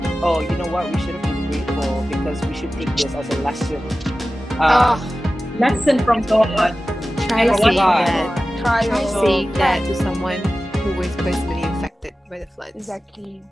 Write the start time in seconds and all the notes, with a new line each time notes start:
Already playing: C#3 F4 G#4
0.04 C#2 F3 G#3 C#4 G#4 C5, kick, closed hi-hat
0.35 closed hi-hat
0.49 C2 F3 C#4 G#4 C#5, kick
0.64 closed hi-hat
0.79 D#5
0.94 C#2 F3 C#4 G#4 C#5, kick, closed hi-hat
1.23 C#2 F3 C#4 G#4 F5, kick, closed hi-hat
1.53 snare, closed hi-hat
1.68 C#2 F3 C#4 G#4 F5, cross-stick
1.83 snare, closed hi-hat
2.12 C2 F3 C#4 G#4, closed hi-hat
2.42 C2 C3 D#3 A#3 C4 D#4 G4 A#4, kick, closed hi-hat
2.72 closed hi-hat
2.87 A#1 D#3 C4 A#4, kick
3.02 closed hi-hat
3.31 C2 D#3 C4 A#4, snare, closed hi-hat
3.61 C2 D#3 C4 A#4, kick, closed hi-hat
3.91 kick, snare, closed hi-hat
4.05 C2 D#3 C4 A#4, kick, cross-stick
4.20 snare, closed hi-hat
4.50 A#1 D#3 C4 A#4, closed hi-hat
4.80 F1 D#3 F3 C4 D#4 F4 G#4, kick, closed hi-hat
5.10 closed hi-hat
5.24 F1 F3 D#4 G#4, kick
5.39 closed hi-hat
5.69 G#1 F3 D#4 G#4, kick, closed hi-hat
5.98 G#1 F3 D#4 G#4, kick, closed hi-hat
6.28 snare, closed hi-hat
6.43 G#1 F3 D#4 G#4, cross-stick
6.58 snare, closed hi-hat
6.88 G1 F3 D#4 G#4, closed hi-hat
7.03 snare
7.17 A#1 C#3 G#3 A#3 C#4 G#4 A#4, kick, closed hi-hat
7.48 closed hi-hat
7.62 G#1 G#3 C#4 A#4, kick
7.77 closed hi-hat
7.92 C5
8.06 A#1 G#3 C#4 A#4 C#5, snare, closed hi-hat
8.36 A#1 G#3 C#4 A#4, kick, closed hi-hat
8.66 kick, snare, closed hi-hat
8.81 A#1 G#3 C#4 A#4 C5, kick, cross-stick
8.96 snare, closed hi-hat
9.25 G#1 G#3 C#4 A#4, closed hi-hat
9.55 C#2 F3 G#3 C#4 G#4 C5, kick, closed hi-hat
9.85 closed hi-hat
9.99 C2 F3 C#4 G#4 C#5, kick
10.15 closed hi-hat
10.30 D#5
10.44 C#2 F3 C#4 G#4 F5, kick, closed hi-hat
10.74 C#2 F3 C#4 G#4 C#5, kick, closed hi-hat
11.04 snare, closed hi-hat
11.18 C#2 F3 C#4 G#4 F5, cross-stick
11.33 G#5, snare, closed hi-hat
11.48 A#5
11.63 C2 F3 C#4 G#4 G#5, closed hi-hat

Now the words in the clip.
oh, you know what, we should have been grateful because we should take this as a lesson. Um, Ah. lesson from god try Oh my saying God. that Trial. try So- saying that to someone who was personally affected by the floods Exactly.